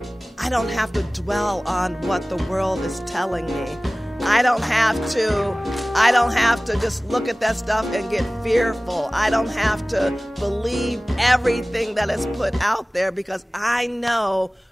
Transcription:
Already playing: A#1 C#4
0.03 closed hi-hat
0.21 closed hi-hat
0.42 C#2
0.58 A#1 A#3 D#4 F4 G#4 A#4 C#5, closed hi-hat
0.77 closed hi-hat
0.94 C#2, kick, cross-stick, closed hi-hat
1.30 G#1 A#3 D#4 F4 G#4 A#4 C#5, open hi-hat
1.48 closed hi-hat
1.66 A#1, closed hi-hat
2.02 G#1 A#3 C#4 F4 G#4 C5 C#5, closed hi-hat
2.21 closed hi-hat
2.38 A#1, kick, cross-stick, closed hi-hat
2.75 A#1 A#3 C#4 F4 G#4 C5 C#5, closed hi-hat
2.93 G#4 C5, closed hi-hat
3.10 closed hi-hat
3.31 A#1
3.47 G#1 A#3 C#4 F4 G#4 C5 C#5, closed hi-hat
3.67 closed hi-hat
3.84 A#1 D#4, kick, cross-stick, closed hi-hat
4.19 A#3 C#4 F4 G#4 C5 C#5, closed hi-hat
4.39 closed hi-hat
4.57 D#2 D#4, closed hi-hat
4.92 D#2 A#3 C#4 D#4 F4 G4 A#4 C#5, closed hi-hat
5.11 closed hi-hat
5.29 D#2 G4, kick, cross-stick, closed hi-hat
5.64 C2 A#3 C#4 D#4 F4 G4 A#4 C#5, closed hi-hat
5.83 closed hi-hat
6.01 closed hi-hat
6.22 C#2
6.37 A#1 A#3 C#4 D#4 F4 G4 A#4 C#5, closed hi-hat
6.56 closed hi-hat
6.74 C#2, kick, cross-stick, closed hi-hat
7.09 A#3 C#4 D#4 F4 G4 A#4 C#5, closed hi-hat
7.29 closed hi-hat
7.46 A#1, closed hi-hat
7.82 G#1 C#4 F4 G#4 C5 C#5, closed hi-hat
8.01 closed hi-hat
8.18 A#1, kick, cross-stick, closed hi-hat
8.54 A#1 C#4 F4 G#4 C5 C#5, closed hi-hat
8.73 G#4 C5, closed hi-hat
8.90 C#4, closed hi-hat
9.11 A#1
9.27 G#1 C#4 D#4 F4 G#4 C5 C#5, closed hi-hat
9.46 closed hi-hat
9.64 A#1, kick, cross-stick, closed hi-hat
9.99 C#4 F4 G#4 C5 C#5, closed hi-hat
10.04 C#4
10.18 closed hi-hat
10.36 C#2 A#3, closed hi-hat
10.72 C#2 G#3 C#4 D#4 F4 G#4 A#4 C#5, closed hi-hat
10.90 closed hi-hat
11.08 C#2 A#3, kick, cross-stick, closed hi-hat
11.44 A#1 C#4 D#4 F4 G#4 A#4 C#5, closed hi-hat
11.63 G#4 A#4, closed hi-hat
11.80 A#3, closed hi-hat
12.00 D#2
12.17 C2 A#3 C#4 D#4 F4 G4 A#4 C#5, closed hi-hat
12.36 closed hi-hat
12.53 C#2, kick, cross-stick, closed hi-hat

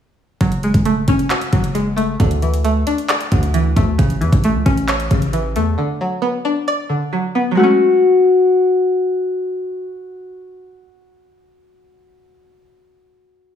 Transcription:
0.41 F#1 F#3, kick, closed hi-hat
0.52 closed hi-hat
0.63 G#3, closed hi-hat
0.74 F#1, kick, closed hi-hat
0.85 A3, closed hi-hat
1.08 F#1 C#4, kick, closed hi-hat
1.19 closed hi-hat
1.30 F#4, clap, closed hi-hat
1.41 closed hi-hat
1.52 F#1 F#3, kick, closed hi-hat
1.64 closed hi-hat
1.75 G#3, closed hi-hat
1.96 A3, closed hi-hat
2.20 D2 D3, kick, closed hi-hat
2.31 closed hi-hat
2.42 E3, closed hi-hat
2.54 closed hi-hat
2.64 A3, closed hi-hat
2.87 D4, closed hi-hat
2.98 closed hi-hat
3.09 D5, clap, closed hi-hat
3.21 closed hi-hat
3.32 D2 D3, kick, closed hi-hat
3.43 closed hi-hat
3.54 E3, closed hi-hat
3.76 D2 A3, kick, closed hi-hat
3.98 A1 C#3, kick, closed hi-hat
4.10 closed hi-hat
4.21 E2 E3, closed hi-hat
4.32 A1, kick, closed hi-hat
4.44 A3, closed hi-hat
4.55 C#2
4.66 A1 C#4, kick, closed hi-hat
4.77 closed hi-hat
4.88 C#5, clap, closed hi-hat
5.00 closed hi-hat
5.11 A1 C#3, kick, closed hi-hat
5.22 closed hi-hat
5.33 E3, closed hi-hat
5.56 E2 A3, closed hi-hat
5.78 D3
6.01 F#3
6.22 B3
6.45 D4
6.68 D5
6.89 D3
7.13 F#3
7.35 B3
7.51 F#3 G#3
7.57 A3 F#4
7.63 C#4

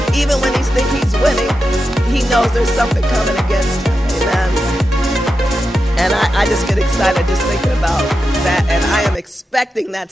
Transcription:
Already playing: A#3 C#4
0.08 F#3 C#4 F#4 A#4, kick, closed hi-hat, shaker
0.20 closed hi-hat
0.31 F#1, open hi-hat, ride, shaker
0.43 C#4 F#4 A#4, closed hi-hat, shaker
0.55 kick, clap, closed hi-hat, shaker
0.67 cross-stick, closed hi-hat
0.79 F#1 C#4 F#4 A#4, open hi-hat, ride, shaker
0.90 cross-stick, closed hi-hat, shaker
1.02 kick, closed hi-hat, shaker
1.14 C#4 F#4 D#5, closed hi-hat
1.26 F#1, open hi-hat, ride, shaker
1.38 C#4 F#4 C#5, shaker
1.49 kick, clap, closed hi-hat, shaker
1.61 C#4 F#4 C#5, cross-stick, closed hi-hat
1.73 F#1, open hi-hat, ride, shaker
1.85 closed hi-hat, shaker
1.97 C#4 F#4 A#4, kick, closed hi-hat, shaker
2.09 closed hi-hat
2.20 F#1, open hi-hat, ride, shaker
2.32 C#4 F#4 A#4, closed hi-hat, shaker
2.44 kick, clap, closed hi-hat, shaker
2.56 cross-stick, closed hi-hat
2.68 F#1 C#4 F#4 A#4, open hi-hat, ride, shaker
2.79 cross-stick, closed hi-hat, shaker
2.91 kick, closed hi-hat, shaker
3.03 C#4 F#4 D#5, closed hi-hat
3.15 F#1, open hi-hat, ride, shaker
3.27 C#4 F#4 C#5, closed hi-hat, shaker
3.38 kick, clap, closed hi-hat, shaker
3.50 C#4 F#4 C#5, closed hi-hat
3.62 F#1, open hi-hat, ride, shaker
3.74 closed hi-hat, shaker
3.86 F3 C#4 F4 A#4, kick, closed hi-hat, shaker
3.97 closed hi-hat
4.09 A#1, open hi-hat, ride, shaker
4.21 C#4 F4 A#4, shaker
4.33 kick, clap, closed hi-hat, shaker
4.45 cross-stick, closed hi-hat
4.56 A#1 C#4 F4 A#4, open hi-hat, ride, shaker
4.68 cross-stick, closed hi-hat, shaker
4.80 kick, closed hi-hat, shaker
4.92 C#4 F4 C#5, closed hi-hat
5.04 A#1, open hi-hat, ride, shaker
5.15 C#4 F4 C5, closed hi-hat, shaker
5.27 kick, clap, closed hi-hat, shaker
5.39 C#4 F4 C5, cross-stick, closed hi-hat
5.51 A#1, open hi-hat, ride, shaker
5.63 closed hi-hat, shaker
5.75 C#4 F4 A#4, kick, closed hi-hat, shaker
5.86 closed hi-hat
5.98 A#1, open hi-hat, ride, shaker
6.10 C#4 F4 A#4, closed hi-hat, shaker
6.22 kick, clap, closed hi-hat, shaker
6.34 cross-stick, closed hi-hat
6.45 A#1 C#4 F4 A#4, open hi-hat, ride, shaker
6.57 cross-stick, shaker
6.69 kick, closed hi-hat, shaker
6.81 C#4 F4 C#5, closed hi-hat
6.93 A#1, open hi-hat, ride, shaker
7.04 C#4 F4 C#5, closed hi-hat, shaker
7.16 kick, clap, closed hi-hat, shaker
7.28 C#4 F4 G#4, closed hi-hat
7.40 A#1 C#4 F4 C5, open hi-hat, ride, shaker
7.52 closed hi-hat, shaker
7.63 C#3 C#4 D#4 F4 G#4 D#5, kick, closed hi-hat, shaker
7.75 closed hi-hat
7.87 C#2, open hi-hat, ride, shaker
7.99 C#4 D#4 F4 G#4 D#5, shaker
8.11 kick, clap, closed hi-hat, shaker
8.23 cross-stick, closed hi-hat
8.34 C#2 C#4 D#4 F4 G#4 D#5, open hi-hat, ride, shaker
8.46 cross-stick, closed hi-hat, shaker
8.58 kick, closed hi-hat, shaker
8.70 C#4 D#4 F4 G#4 G#5, closed hi-hat
8.82 C#2, open hi-hat, ride, shaker
8.93 C#4 D#4 F4 G#4 F5, closed hi-hat, shaker
9.05 kick, clap, closed hi-hat, shaker

